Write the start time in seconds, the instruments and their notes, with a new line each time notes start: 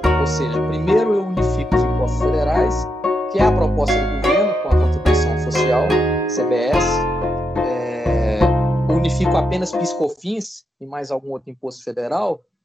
0.03 upright bass D#2, ukulele D#4 F#4 A#4 C#5, resonator guitar played with a steel bar F#4 A#4
0.53 ukulele D#4 F#4 C#5
0.87 ukulele D#4 F#4 A#4 C#5
1.37 upright bass A#1, ukulele D#4 F#4 C#5
1.72 upright bass A#1, ukulele D#4 F#4 A#4 C#5
2.20 ukulele D#4 F#4 C#5
2.54 ukulele D#4 F#4 A#4 C#5
3.04 ukulele D#4 F#4 C#5
3.39 upright bass G#1, ukulele D#4 F#4 G#4 C5
3.88 ukulele D#4 F#4, resonator guitar played with a steel bar C#5 F5
4.22 ukulele D#4 F#4 G#4 C5, resonator guitar played with a steel bar C5 D#5
4.70 upright bass D#2, ukulele D#4 F#4 C5
4.86 resonator guitar played with a steel bar C#5
5.05 upright bass D#2, ukulele D#4 F#4 G#4, resonator guitar played with a steel bar G#4 C#5
5.54 ukulele D#4 F#4 C5, resonator guitar played with a steel bar G#4 C5
5.89 ukulele D#4 F#4 G#4 C5, resonator guitar played with a steel bar D#4 G#4
6.37 ukulele D#4 F#4 C5
6.72 upright bass F1, ukulele D#4 F4 A4 C5, resonator guitar played with a steel bar F4 A4
7.22 ukulele D#4 F4 C5
7.55 ukulele D#4 F4 A4 C5
8.06 upright bass C2, ukulele D#4 F4 C5
8.40 upright bass C2, ukulele D#4 F4 A4 C5
8.90 ukulele D#4 F4 C5
9.24 ukulele D#4 F4 A4 C5
9.73 ukulele D#4 F4 C5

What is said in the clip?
Ou seja, primeiro eu unifico os impostos federais que é a proposta do governo com a contribuição social, CBS, é, unifico apenas PiscoFins e mais algum outro imposto federal,